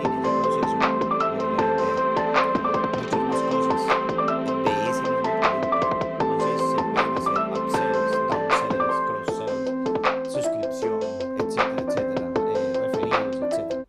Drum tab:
HH |x---o---x---x---x---x---x---x---|x---o---x---x---x---x---x---xxxx|x---o---x---x---x---x---x---x---|x---x---x---x---x---x---x---x---|
CP |----------------x---------------|----------------x---------------|----------------x---------------|----------------x---------------|
BD |o-----------o-------o-----------|o-----------o-------o---o-o-o---|o-----------o-------o-----------|o-------------------o---o-o-o---|

HH |x---o---x---x---x---x---x---x---|x---o---x---x---x---x-----------|x---o---x---x---x---x---x---x---|x---o---x---x---x---x---x---x---|
CP |----------------x---------------|----------------x---------------|----------------x---------------|----------------x---------------|
BD |o-----------o-------o-----------|o-----------o-------o-----------|o-------------o-----------------|------------o-------o---o---o---|

HH |x---o---x---x---x---x---x---x---|
CP |----------------x---------------|
BD |o-------------o-----------------|